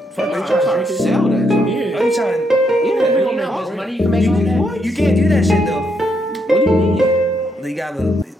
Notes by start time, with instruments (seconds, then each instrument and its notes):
Already playing: hollow-body jazz guitar D5
0.19 hollow-body jazz guitar D5
0.50 hollow-body jazz guitar C5
0.99 tonewheel organ C3 G3 A#3 D4 E4
1.50 hollow-body jazz guitar G#4
2.00 hollow-body jazz guitar A#4
2.50 hollow-body jazz guitar C5
2.69 hollow-body jazz guitar A#4
3.00 hollow-body jazz guitar C5
3.99 tonewheel organ F2 F3 G3 A3 D#4
4.99 tonewheel organ F2 F3 G3 A3 D#4
5.50 hollow-body jazz guitar G#4
6.00 hollow-body jazz guitar A4
6.49 hollow-body jazz guitar C5
6.65 tonewheel organ F2 F3 G3 A3 D#4, hollow-body jazz guitar A4
6.99 hollow-body jazz guitar C5
7.99 tonewheel organ F2 C3 G3 A3 D#4